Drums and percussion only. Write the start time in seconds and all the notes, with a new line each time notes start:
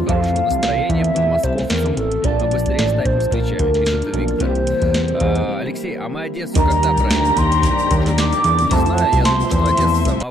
0.09 kick, closed hi-hat
0.24 closed hi-hat
0.36 closed hi-hat
0.51 kick, closed hi-hat
0.63 snare, closed hi-hat
0.89 kick, closed hi-hat
1.04 closed hi-hat
1.16 closed hi-hat
1.43 kick, closed hi-hat
1.58 snare, closed hi-hat
1.70 snare, closed hi-hat
1.86 closed hi-hat
1.97 closed hi-hat
2.12 closed hi-hat
2.24 kick, closed hi-hat
2.40 closed hi-hat
2.51 closed hi-hat
2.66 kick, closed hi-hat
2.79 snare, closed hi-hat
3.05 kick, closed hi-hat
3.20 closed hi-hat
3.32 kick, closed hi-hat
3.59 kick, closed hi-hat
3.74 snare, closed hi-hat
3.86 snare, closed hi-hat
4.02 closed hi-hat
4.14 closed hi-hat
4.28 closed hi-hat
4.40 kick, closed hi-hat
4.55 closed hi-hat
4.67 closed hi-hat
4.82 kick, closed hi-hat
4.94 snare, closed hi-hat
5.08 closed hi-hat
5.20 kick, closed hi-hat
5.35 closed hi-hat
6.55 kick, closed hi-hat, shaker
6.70 closed hi-hat, shaker
6.83 closed hi-hat, shaker
6.97 kick, closed hi-hat, shaker
7.10 snare, closed hi-hat, shaker
7.25 shaker
7.36 kick, closed hi-hat, shaker
7.52 closed hi-hat, shaker
7.63 kick, closed hi-hat, shaker
7.79 shaker
7.91 kick, closed hi-hat, shaker
8.06 snare, closed hi-hat, shaker
8.18 snare, closed hi-hat, shaker
8.33 closed hi-hat, shaker
8.44 closed hi-hat, shaker
8.59 closed hi-hat, shaker
8.71 kick, closed hi-hat, shaker
8.86 closed hi-hat, shaker
8.98 closed hi-hat, shaker
9.12 kick, closed hi-hat, shaker
9.25 snare, closed hi-hat, shaker
9.40 shaker
9.51 kick, closed hi-hat, shaker
9.66 closed hi-hat, shaker
9.77 closed hi-hat, shaker
9.94 shaker
10.05 kick, closed hi-hat, shaker